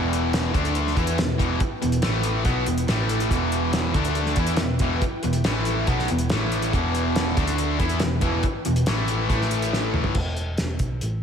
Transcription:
Already playing: picked electric bass E1, distorted electric guitar E2 B2 E3, string machine E4 B4 G5
0.13 closed hi-hat
0.33 snare, closed hi-hat
0.53 picked electric bass D2, distorted electric guitar D3 A3 D4, string machine D4 A4 A5, kick, closed hi-hat
0.65 closed hi-hat
0.75 closed hi-hat
0.87 snare
0.97 picked electric bass E2, distorted electric guitar E3 B3 E4, string machine E4 B4 G5, kick, closed hi-hat
1.07 closed hi-hat
1.18 picked electric bass E1, distorted electric guitar E2 B2, snare, closed hi-hat
1.38 picked electric bass E1, distorted electric guitar E2 B2 E3, kick, closed hi-hat
1.60 muted distorted electric guitar stroke, kick, closed hi-hat
1.82 picked electric bass E1, distorted electric guitar E2 B2, closed hi-hat
1.92 closed hi-hat
2.02 picked electric bass A1, distorted electric guitar A2 E3 A3, string machine E4 A4 A5, snare, closed hi-hat
2.23 closed hi-hat
2.45 picked electric bass B1, distorted electric guitar B2 F#3 B3, string machine E4 B4 G5, kick, closed hi-hat
2.66 picked electric bass E1, distorted electric guitar E2 B2, closed hi-hat
2.78 closed hi-hat
2.88 picked electric bass A1, distorted electric guitar A2 E3 A3, string machine E4 A4 A5, snare, closed hi-hat
3.09 closed hi-hat
3.20 closed hi-hat
3.31 picked electric bass E1, distorted electric guitar E2 B2 E3, string machine E4 B4 G5, kick, closed hi-hat
3.52 closed hi-hat
3.73 snare, closed hi-hat
3.94 picked electric bass D2, distorted electric guitar D3 A3 D4, string machine D4 A4 A5, kick, closed hi-hat
4.05 closed hi-hat
4.15 closed hi-hat
4.26 snare
4.36 picked electric bass E2, distorted electric guitar E3 B3, string machine E4 B4 G5, kick, closed hi-hat
4.40 distorted electric guitar E4
4.47 closed hi-hat
4.57 picked electric bass E1, distorted electric guitar E2, snare, closed hi-hat
4.61 distorted electric guitar B2
4.79 picked electric bass E1, distorted electric guitar E2 B2 E3, kick, closed hi-hat
5.02 muted distorted electric guitar stroke, kick, closed hi-hat
5.23 picked electric bass E1, distorted electric guitar E2 B2, closed hi-hat
5.33 closed hi-hat
5.44 picked electric bass A1, distorted electric guitar A2 E3 A3, string machine E4 A4 A5, snare, closed hi-hat
5.65 closed hi-hat
5.87 picked electric bass B1, distorted electric guitar B2 F#3 B3, string machine E4 B4 G5, kick, closed hi-hat
5.99 snare
6.08 picked electric bass E1, distorted electric guitar E2 B2, closed hi-hat
6.19 closed hi-hat
6.30 picked electric bass A1, distorted electric guitar A2 E3 A3, string machine E4, snare, closed hi-hat
6.34 string machine A4 A5
6.52 closed hi-hat
6.62 closed hi-hat
6.73 picked electric bass E1, distorted electric guitar E2 B2 E3, string machine E4 B4 G5, kick, closed hi-hat
6.95 closed hi-hat
7.16 snare, closed hi-hat
7.37 picked electric bass D2, distorted electric guitar D3 A3 D4, string machine D4 A4 A5, kick, closed hi-hat
7.47 closed hi-hat
7.58 closed hi-hat
7.79 picked electric bass E2, distorted electric guitar E3 B3 E4, string machine E4 B4 G5, kick, closed hi-hat
7.89 closed hi-hat
8.00 picked electric bass E1, distorted electric guitar E2 B2, snare, closed hi-hat
8.21 picked electric bass E1, distorted electric guitar E2 B2 E3, kick, closed hi-hat
8.43 muted distorted electric guitar stroke, kick, closed hi-hat
8.65 picked electric bass E1, distorted electric guitar E2 B2, closed hi-hat
8.76 closed hi-hat
8.85 distorted electric guitar A2 E3 A3, string machine E4 A4 A5, snare, closed hi-hat
8.89 picked electric bass A1
9.08 closed hi-hat
9.28 picked electric bass A1, distorted electric guitar A2 E3 A3, kick, closed hi-hat
9.42 snare
9.51 closed hi-hat
9.62 closed hi-hat
9.73 snare
9.94 mid tom
10.04 floor tom
10.15 picked electric bass E1, kick, crash
10.37 closed hi-hat
10.58 picked electric bass E1, snare, closed hi-hat
10.79 picked electric bass B1, kick, closed hi-hat
11.01 picked electric bass A1, closed hi-hat

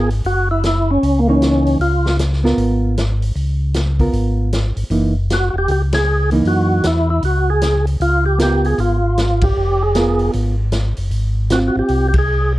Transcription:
Already playing: tonewheel organ G#1
0.10 open hi-hat
0.24 tonewheel organ F#1 F#4, open hi-hat
0.51 tonewheel organ E4
0.64 tonewheel organ E4, snare, closed hi-hat
0.91 tonewheel organ C#4
1.03 tonewheel organ C#2, open hi-hat
1.19 tonewheel organ A#3
1.27 hollow-body jazz guitar E3 A#3 D#4, tonewheel organ C#4
1.42 snare, closed hi-hat
1.66 open hi-hat
1.80 tonewheel organ C#2 F4, open hi-hat
2.06 snare
2.19 snare, closed hi-hat
2.33 snare
2.44 hollow-body jazz guitar B3 F4 A#4, snare
2.58 tonewheel organ G#1, open hi-hat
2.97 snare, closed hi-hat
3.22 open hi-hat
3.36 tonewheel organ C#2, open hi-hat
3.74 snare, closed hi-hat
3.99 hollow-body jazz guitar B3 F4 A#4, kick, open hi-hat
4.13 tonewheel organ G#1, open hi-hat
4.53 snare, closed hi-hat
4.77 tonewheel organ G#1, open hi-hat
4.90 tonewheel organ F#1, hollow-body jazz guitar E3 A#3 D#4, open hi-hat
5.30 tonewheel organ F#4, snare, closed hi-hat
5.50 tonewheel organ E1 F#4
5.58 tonewheel organ G4
5.68 tonewheel organ C#2 G4, open hi-hat
5.93 tonewheel organ G#4, snare, ride
6.31 hollow-body jazz guitar E3 A#3 D#4, open hi-hat
6.45 tonewheel organ F#2 F#4, open hi-hat
6.83 tonewheel organ E2 E4, snare, closed hi-hat
7.10 tonewheel organ E4
7.23 tonewheel organ C#2 F#4, open hi-hat
7.50 tonewheel organ G#4
7.61 snare, closed hi-hat
7.87 open hi-hat
8.00 tonewheel organ C#2 F4, open hi-hat
8.26 tonewheel organ G4
8.39 hollow-body jazz guitar B3 F4 A#4, tonewheel organ G4, snare, closed hi-hat
8.65 tonewheel organ G#4, open hi-hat
8.78 tonewheel organ G#1 F4, open hi-hat
9.18 snare, closed hi-hat
9.41 tonewheel organ G4, kick, ride
9.57 tonewheel organ F1
9.83 tonewheel organ G#4
9.95 hollow-body jazz guitar B3 F4 A#4, snare, closed hi-hat
10.19 open hi-hat
10.33 tonewheel organ G#1, open hi-hat
10.72 snare, closed hi-hat
10.97 tonewheel organ F#1, open hi-hat
11.11 tonewheel organ G#1, open hi-hat
11.50 hollow-body jazz guitar C4 F4, tonewheel organ F#4, snare, closed hi-hat
11.68 tonewheel organ F#4
11.76 tonewheel organ G#1 G4
11.88 tonewheel organ C2, open hi-hat
12.09 tonewheel organ G4
12.14 kick, ride
12.18 tonewheel organ G#4

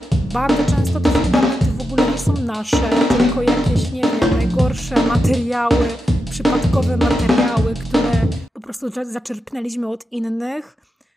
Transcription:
0.03 closed hi-hat
0.12 808-style bass F1, kick, closed hi-hat
0.30 closed hi-hat
0.49 snare, closed hi-hat
0.59 snare
0.68 kick, closed hi-hat
0.78 808-style bass F2, closed hi-hat
0.87 closed hi-hat
1.05 808-style bass C2, snare, closed hi-hat
1.15 808-style bass F1, snare, closed hi-hat
1.24 808-style bass A#1, closed hi-hat
1.34 snare
1.43 snare
1.52 closed hi-hat
1.61 808-style bass F1, kick, closed hi-hat
1.80 closed hi-hat
1.89 closed hi-hat
1.98 snare, closed hi-hat
2.08 snare
2.17 closed hi-hat
2.27 808-style bass F2
2.36 closed hi-hat
2.54 closed hi-hat
2.73 808-style bass C2, snare, closed hi-hat
2.83 snare
2.92 snare, closed hi-hat
2.96 snare, closed hi-hat
3.01 snare, closed hi-hat
3.10 808-style bass F1, snare, closed hi-hat
3.20 snare, closed hi-hat
3.29 closed hi-hat
3.48 snare, closed hi-hat
3.57 snare
3.66 kick, closed hi-hat
3.75 808-style bass F2, closed hi-hat
3.85 closed hi-hat
4.03 snare, closed hi-hat
4.13 snare
4.22 808-style bass F1, snare, closed hi-hat
4.31 808-style bass C2, snare
4.40 808-style bass A#1, closed hi-hat
4.50 closed hi-hat
4.59 808-style bass F1, kick, closed hi-hat
4.78 closed hi-hat
4.87 closed hi-hat
4.96 snare, closed hi-hat
5.06 snare
5.15 kick, closed hi-hat
5.24 808-style bass F2
5.34 closed hi-hat
5.52 closed hi-hat
5.71 808-style bass C2, snare, closed hi-hat
5.80 snare
5.89 closed hi-hat
5.99 closed hi-hat
6.08 808-style bass F1, kick, closed hi-hat
6.27 closed hi-hat
6.45 snare, closed hi-hat
6.55 snare
6.64 kick, closed hi-hat
6.73 808-style bass F2, closed hi-hat
6.83 closed hi-hat
7.01 808-style bass C2, snare, closed hi-hat
7.10 808-style bass F1, snare, closed hi-hat
7.19 808-style bass A#1, closed hi-hat
7.29 snare
7.38 snare
7.48 closed hi-hat
7.57 808-style bass F1, kick, closed hi-hat
7.76 closed hi-hat
7.85 closed hi-hat
7.94 snare, closed hi-hat
8.04 snare
8.13 kick, closed hi-hat
8.23 808-style bass F2
8.32 closed hi-hat

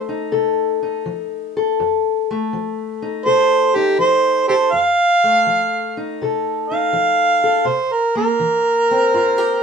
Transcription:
Already playing: steel-string acoustic guitar F3 A3 A4, harmonica C5
0.09 steel-string acoustic guitar D#4
0.32 steel-string acoustic guitar C3 A4
0.83 steel-string acoustic guitar D#4
1.06 steel-string acoustic guitar F3
1.57 steel-string acoustic guitar A4
1.80 steel-string acoustic guitar F2
2.31 steel-string acoustic guitar A3
2.53 steel-string acoustic guitar F3
3.02 steel-string acoustic guitar D#4
3.25 steel-string acoustic guitar C3 A4, harmonica C5
3.76 steel-string acoustic guitar D#4, harmonica G4
3.99 steel-string acoustic guitar F3, harmonica C5
4.48 harmonica G4 A4 C5, steel-string acoustic guitar A4
4.72 steel-string acoustic guitar F2, harmonica F5
5.24 steel-string acoustic guitar A3
5.47 steel-string acoustic guitar F3
5.97 steel-string acoustic guitar D#4
6.22 steel-string acoustic guitar C3 A4
6.68 steel-string acoustic guitar D#4, harmonica F5
6.93 steel-string acoustic guitar F3
7.44 steel-string acoustic guitar A4
7.65 steel-string acoustic guitar C3, harmonica C5
7.92 harmonica A#4
8.15 steel-string acoustic guitar A#3, harmonica A#4
8.40 steel-string acoustic guitar E3
8.91 steel-string acoustic guitar C4
9.14 steel-string acoustic guitar G2 F4
9.38 steel-string acoustic guitar G4

